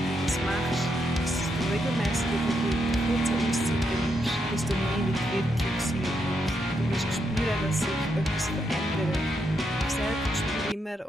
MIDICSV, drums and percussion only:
0, 0, Header, 1, 2, 480
1, 0, Start_track
1, 0, Tempo, 443131
1, 312, Time_signature, 4, 2, 24, 8
1, 11611, End_track
2, 0, Start_track
2, 0, Title_t, "Drums"
2, 66, Note_on_c, 9, 46, 67
2, 174, Note_off_c, 9, 46, 0
2, 186, Note_on_c, 9, 38, 31
2, 294, Note_off_c, 9, 38, 0
2, 299, Note_on_c, 9, 46, 89
2, 305, Note_on_c, 9, 36, 121
2, 407, Note_off_c, 9, 46, 0
2, 414, Note_off_c, 9, 36, 0
2, 543, Note_on_c, 9, 46, 69
2, 652, Note_off_c, 9, 46, 0
2, 778, Note_on_c, 9, 38, 124
2, 778, Note_on_c, 9, 46, 94
2, 886, Note_off_c, 9, 38, 0
2, 886, Note_off_c, 9, 46, 0
2, 1019, Note_on_c, 9, 46, 70
2, 1128, Note_off_c, 9, 46, 0
2, 1257, Note_on_c, 9, 46, 102
2, 1260, Note_on_c, 9, 36, 127
2, 1365, Note_off_c, 9, 46, 0
2, 1369, Note_off_c, 9, 36, 0
2, 1498, Note_on_c, 9, 46, 72
2, 1606, Note_off_c, 9, 46, 0
2, 1740, Note_on_c, 9, 38, 116
2, 1740, Note_on_c, 9, 46, 91
2, 1848, Note_off_c, 9, 38, 0
2, 1848, Note_off_c, 9, 46, 0
2, 1978, Note_on_c, 9, 46, 70
2, 2087, Note_off_c, 9, 46, 0
2, 2098, Note_on_c, 9, 38, 33
2, 2207, Note_off_c, 9, 38, 0
2, 2217, Note_on_c, 9, 46, 94
2, 2222, Note_on_c, 9, 36, 118
2, 2325, Note_off_c, 9, 46, 0
2, 2330, Note_off_c, 9, 36, 0
2, 2466, Note_on_c, 9, 46, 68
2, 2574, Note_off_c, 9, 46, 0
2, 2696, Note_on_c, 9, 38, 122
2, 2696, Note_on_c, 9, 46, 88
2, 2805, Note_off_c, 9, 38, 0
2, 2805, Note_off_c, 9, 46, 0
2, 2943, Note_on_c, 9, 36, 85
2, 2944, Note_on_c, 9, 46, 67
2, 3051, Note_off_c, 9, 36, 0
2, 3053, Note_off_c, 9, 46, 0
2, 3183, Note_on_c, 9, 46, 88
2, 3184, Note_on_c, 9, 36, 126
2, 3292, Note_off_c, 9, 36, 0
2, 3292, Note_off_c, 9, 46, 0
2, 3425, Note_on_c, 9, 46, 63
2, 3534, Note_off_c, 9, 46, 0
2, 3670, Note_on_c, 9, 38, 72
2, 3778, Note_off_c, 9, 38, 0
2, 3786, Note_on_c, 9, 48, 75
2, 3894, Note_off_c, 9, 48, 0
2, 3905, Note_on_c, 9, 45, 104
2, 4013, Note_off_c, 9, 45, 0
2, 4018, Note_on_c, 9, 43, 94
2, 4126, Note_off_c, 9, 43, 0
2, 4133, Note_on_c, 9, 49, 119
2, 4140, Note_on_c, 9, 36, 108
2, 4241, Note_off_c, 9, 49, 0
2, 4248, Note_off_c, 9, 36, 0
2, 4618, Note_on_c, 9, 38, 114
2, 4618, Note_on_c, 9, 46, 70
2, 4726, Note_off_c, 9, 38, 0
2, 4726, Note_off_c, 9, 46, 0
2, 4983, Note_on_c, 9, 38, 33
2, 5091, Note_off_c, 9, 38, 0
2, 5099, Note_on_c, 9, 46, 72
2, 5100, Note_on_c, 9, 36, 119
2, 5207, Note_off_c, 9, 46, 0
2, 5208, Note_off_c, 9, 36, 0
2, 5579, Note_on_c, 9, 38, 111
2, 5579, Note_on_c, 9, 46, 68
2, 5687, Note_off_c, 9, 38, 0
2, 5687, Note_off_c, 9, 46, 0
2, 6062, Note_on_c, 9, 36, 111
2, 6066, Note_on_c, 9, 46, 65
2, 6170, Note_off_c, 9, 36, 0
2, 6174, Note_off_c, 9, 46, 0
2, 6539, Note_on_c, 9, 38, 114
2, 6539, Note_on_c, 9, 46, 65
2, 6648, Note_off_c, 9, 38, 0
2, 6648, Note_off_c, 9, 46, 0
2, 7023, Note_on_c, 9, 36, 122
2, 7025, Note_on_c, 9, 46, 67
2, 7131, Note_off_c, 9, 36, 0
2, 7133, Note_off_c, 9, 46, 0
2, 7510, Note_on_c, 9, 38, 114
2, 7510, Note_on_c, 9, 46, 62
2, 7618, Note_off_c, 9, 38, 0
2, 7618, Note_off_c, 9, 46, 0
2, 7986, Note_on_c, 9, 36, 108
2, 7989, Note_on_c, 9, 46, 67
2, 8094, Note_off_c, 9, 36, 0
2, 8097, Note_off_c, 9, 46, 0
2, 8472, Note_on_c, 9, 38, 114
2, 8472, Note_on_c, 9, 46, 62
2, 8580, Note_off_c, 9, 38, 0
2, 8580, Note_off_c, 9, 46, 0
2, 8950, Note_on_c, 9, 36, 118
2, 8954, Note_on_c, 9, 46, 72
2, 9058, Note_off_c, 9, 36, 0
2, 9063, Note_off_c, 9, 46, 0
2, 9432, Note_on_c, 9, 38, 114
2, 9432, Note_on_c, 9, 46, 67
2, 9541, Note_off_c, 9, 38, 0
2, 9541, Note_off_c, 9, 46, 0
2, 9908, Note_on_c, 9, 36, 106
2, 9913, Note_on_c, 9, 46, 68
2, 10016, Note_off_c, 9, 36, 0
2, 10021, Note_off_c, 9, 46, 0
2, 10385, Note_on_c, 9, 38, 115
2, 10385, Note_on_c, 9, 46, 63
2, 10493, Note_off_c, 9, 38, 0
2, 10493, Note_off_c, 9, 46, 0
2, 10625, Note_on_c, 9, 36, 108
2, 10733, Note_off_c, 9, 36, 0
2, 10863, Note_on_c, 9, 46, 66
2, 10972, Note_off_c, 9, 46, 0
2, 11106, Note_on_c, 9, 36, 107
2, 11214, Note_off_c, 9, 36, 0
2, 11339, Note_on_c, 9, 38, 71
2, 11448, Note_off_c, 9, 38, 0
2, 11463, Note_on_c, 9, 38, 68
2, 11572, Note_off_c, 9, 38, 0
2, 11611, End_track
0, 0, End_of_file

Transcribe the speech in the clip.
du das machst, desto regelmäßiger du die, die kurzen Auszeiten nimmst, desto mehr wird die Wirkung sein und du wirst spüren, dass sich etwas verändert. Ich selber spüre immer,